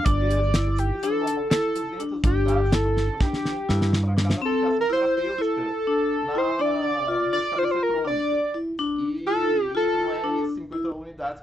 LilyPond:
<<
  \new Staff \with { instrumentName = "Analog synth lead" } { \time 9/8 \key a \phrygian \tempo 4. = 83 d''4. g'8 a'4 a'4~ a'32 r16. | g'4 a'4 g'4. r4 | a'8. bes'16 c''8 c''8 a'2 c''8 | d''4. d''8 c''32 d''32 c''16 bes'8 d''4~ d''32 r16. |
r4 a'4 a'4. r4 | }
  \new Staff \with { instrumentName = "Vibraphone" } { \time 9/8 \key a \phrygian d'4 e'4 d'4 e'4 d'8 | d'4 e'4 d'4 e'4 d'8 | c'4 e'4 e'4 d'4 e'8 | d'4 f'4 f'4 d'4 e'8 |
d'4 f'4 f'4 d'4 e'8 | }
  \new Staff \with { instrumentName = "Picked electric bass" } { \clef bass \time 9/8 \key a \phrygian g,,2 r2 r8 | g,,2 r4 g,4. | r1 r8 | r1 r8 |
r1 r8 | }
  \new DrumStaff \with { instrumentName = "Drums" } \drummode { \time 9/8 <hh bd>8 hh8 <hh sn>8 hh8 hh8 hh8 <hh sn>8 hh8 hh8 | <hh bd>8 hh8 <hh sn>8 sn8 <bd sn>16 sn16 sn8 sn16 sn16 sn8 sn16 sn16 | r4 r4 r4 r4. | r4 r4 r4 r4. |
r4 r4 r4 r4. | }
>>